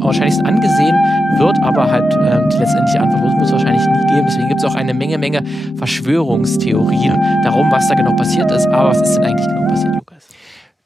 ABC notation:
X:1
M:4/4
L:1/16
Q:1/4=72
K:Fmix
V:1 name="Soft synth lead"
g8 e4 f2 g2- | g8- g2 z6 | g8 e4 f2 g2 |]
V:2 name="Tine electric piano"
[E,G,A,C=EF]4 z2 [_E,G,A,CD]3 z [D,E,G,A,C]3 z [E,G,A,CF]2 | [E,G,B,CG]6 z8 [E,G,B,CG]2 | [E,G,A,CF]4 z2 [E,G,A,CF]3 z [E,G,A,CF]3 z [E,G,A,CF]2 |]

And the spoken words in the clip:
wahrscheinlichsten angesehen wird, aber halt ähm, die letztendliche Antwort wird es wahrscheinlich nie geben. Deswegen gibt es auch eine Menge, Menge Verschwörungstheorien Ja. darum, was da genau passiert ist. Aber was ist denn eigentlich genau passiert, Lukas?